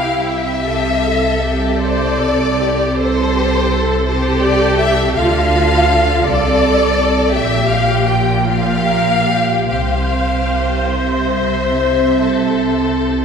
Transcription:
0.00 0.61 C2 medium
0.00 0.61 C3 medium
0.00 0.65 E4 medium
0.00 0.63 G4 medium
0.00 0.26 F5 loud
0.25 1.79 E5 loud
0.65 5.13 C2 medium
0.65 5.13 C3 medium
0.65 1.02 G4 medium
0.65 2.97 A4 medium
1.04 1.41 A4 medium
1.42 1.80 G4 medium
1.78 2.18 C5 medium
1.78 2.96 D5 loud
2.18 2.57 A4 medium
2.60 2.97 G4 medium
2.95 4.07 A4 medium
2.95 4.05 C5 loud
2.99 3.35 A4 medium
3.37 3.72 G4 medium
3.74 4.09 A4 loud
4.06 5.15 A4 medium
4.06 4.43 C5 loud
4.11 5.19 G4 loud
4.41 4.79 D5 loud
4.78 5.15 E5 loud
5.15 6.22 D2 loud
5.15 6.23 D3 medium
5.15 6.23 A4 medium
5.15 6.22 F5 loud
5.19 6.24 F4 loud
6.24 7.33 C2 medium
6.24 7.33 C3 medium
6.24 7.31 A4 medium
6.24 7.34 A4 loud
6.24 7.33 D5 loud
7.32 9.69 A#1 medium
7.32 9.69 A#2 medium
7.32 8.45 G4 medium
7.32 8.46 G4 medium
7.32 7.69 E5 loud
7.69 8.07 F5 loud
8.07 8.46 G5 loud
8.45 8.86 F4 medium
8.45 9.67 G4 medium
8.45 9.68 F5 loud
8.87 9.27 A#4 medium
9.27 9.68 G4 medium
9.68 13.24 C2 medium
9.68 13.24 C3 medium
9.68 10.94 G4 medium
9.68 13.24 C5 medium
9.68 10.94 F5 loud
10.95 12.18 C5 medium
10.95 13.24 E5 medium
12.23 13.24 A4 medium

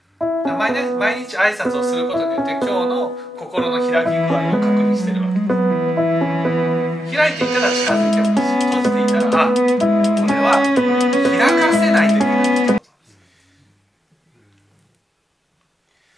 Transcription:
0.21 0.40 E4 medium
0.45 0.64 C#4 medium
0.69 1.07 B3 medium
1.65 2.04 B3 medium
2.13 2.32 E4 medium
2.38 2.57 C#4 medium
2.62 3.00 B3 medium
3.57 3.96 B3 medium
4.05 4.53 E3 medium
4.05 4.24 E4 medium
4.30 4.49 C#4 medium
4.51 4.98 G#3 loud
4.51 4.92 B3 medium
4.99 5.37 F#3 medium
5.35 5.48 G#3 medium
5.46 5.72 F#3 medium
5.46 5.88 B3 medium
5.71 7.40 E3 medium
5.97 6.16 E4 medium
6.21 6.40 C#4 medium
6.45 6.83 B3 medium
6.93 reverse cymbal medium
7.41 7.79 B3 medium
7.88 8.39 G#3 medium
7.88 8.27 E4 medium
7.88 closed hi-hat soft
7.88 riser medium
8.01 mid tom medium
8.13 closed hi-hat medium
8.25 closed hi-hat soft
8.36 8.87 B3 medium
8.36 8.75 C#4 medium
8.36 closed hi-hat soft
8.36 mid tom medium
8.61 closed hi-hat medium
8.72 closed hi-hat soft
8.72 mid tom medium
8.84 9.22 G#3 medium
8.84 9.23 B3 medium
8.84 closed hi-hat soft
9.08 closed hi-hat medium
9.08 mid tom medium
9.20 9.57 A3 medium
9.20 closed hi-hat soft
9.32 9.71 B3 medium
9.32 closed hi-hat soft
9.44 mid tom medium
9.55 9.80 B3 medium
9.55 closed hi-hat medium
9.68 closed hi-hat soft
9.80 10.30 G#3 medium
9.80 10.19 E4 medium
9.80 closed hi-hat soft
9.80 mid tom medium
10.04 closed hi-hat medium
10.17 closed hi-hat soft
10.17 mid tom medium
10.28 10.79 C#4 loud
10.28 10.68 C#4 medium
10.28 closed hi-hat soft
10.53 closed hi-hat medium
10.53 mid tom medium
10.64 closed hi-hat soft
10.76 11.15 B3 medium
10.76 11.15 B3 loud
10.76 closed hi-hat soft
10.88 mid tom medium
11.01 closed hi-hat medium
11.13 11.50 C#4 medium
11.13 closed hi-hat soft
11.25 11.63 B3 medium
11.25 closed hi-hat soft
11.25 mid tom medium
11.48 11.74 E4 loud
11.48 closed hi-hat medium
11.61 closed hi-hat soft
11.61 mid tom medium
11.72 12.22 G#3 loud
11.72 12.12 E4 medium
11.72 closed hi-hat soft
11.97 closed hi-hat medium
11.97 mid tom medium
12.09 closed hi-hat soft
12.20 12.70 B3 loud
12.20 12.59 C#4 medium
12.20 closed hi-hat soft
12.32 mid tom medium
12.44 closed hi-hat medium
12.56 closed hi-hat soft
12.68 12.78 G#3 medium
12.68 12.78 B3 medium
12.68 closed hi-hat soft
12.68 mid tom medium

